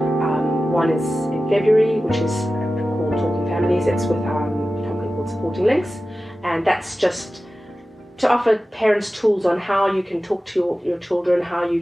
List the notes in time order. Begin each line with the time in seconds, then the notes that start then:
Already playing: D#3 A#3 C4 F4 G4 A4
2.09 G#2 B3 D#4 F#4 A#4
3.11 G2 A#3 D4 F4 A4
3.61 G2 A#3 D4 F4 A4
3.91 G2 A3 D4 F4 A4
3.98 A#3
7.17 F3 A#3 C4 D#4 G4
7.68 F3 A#3 C4 D#4 G4
7.98 F3 A#3 C4 D#4 G4